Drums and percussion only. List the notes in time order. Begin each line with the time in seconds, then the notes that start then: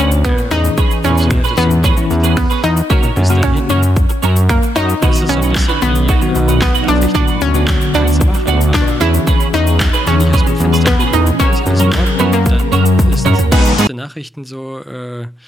0.12 shaker
0.25 finger snap, kick, shaker
0.38 shaker
0.51 shaker
0.65 shaker
0.78 kick, shaker
0.91 shaker
1.04 shaker
1.17 shaker
1.31 finger snap, kick, shaker
1.44 shaker
1.57 shaker
1.71 shaker
1.84 kick, shaker
1.97 shaker
2.10 shaker
2.24 shaker
2.37 finger snap, kick, shaker
2.50 shaker
2.64 shaker
2.77 shaker
2.90 kick, shaker
3.03 shaker
3.16 shaker
3.30 shaker
3.43 finger snap, kick, shaker
3.56 shaker
3.69 shaker
3.83 shaker
3.96 kick, shaker
4.09 shaker
4.23 shaker
4.36 shaker
4.49 finger snap, kick, shaker
4.63 shaker
4.76 shaker
4.89 shaker
5.02 kick, shaker
5.15 shaker
5.29 shaker
5.42 shaker
5.55 kick, snare, clap, shaker
5.69 shaker
5.82 shaker
5.95 shaker
6.09 kick, shaker
6.22 shaker
6.35 shaker
6.48 shaker
6.62 kick, snare, clap, shaker
6.75 shaker
6.88 shaker
7.02 shaker
7.15 kick, shaker
7.28 shaker
7.41 shaker
7.54 shaker
7.68 kick, snare, clap, shaker
7.81 shaker
7.94 shaker
8.08 shaker
8.21 kick, shaker
8.34 shaker
8.48 shaker
8.61 shaker
8.74 kick, snare, clap, shaker
8.87 shaker
9.01 shaker
9.14 shaker
9.27 kick, shaker
9.40 shaker
9.54 shaker
9.67 shaker
9.80 kick, snare, clap, shaker
9.94 shaker
10.07 shaker
10.20 shaker
10.33 kick, shaker
10.47 shaker
10.60 shaker
10.73 shaker
10.87 kick, snare, clap, shaker
11.00 shaker
11.13 shaker
11.26 shaker
11.40 kick, shaker
11.53 shaker
11.66 shaker
11.79 shaker
11.93 kick, snare, clap, shaker
12.06 shaker
12.19 shaker
12.33 shaker
12.46 kick, shaker
12.59 shaker
12.72 shaker
12.86 shaker
12.99 kick, high tom, shaker
13.12 mid tom, shaker
13.26 mid tom, shaker
13.39 floor tom, shaker
13.52 kick, closed hi-hat, crash, shaker
13.65 shaker
13.78 open hi-hat, shaker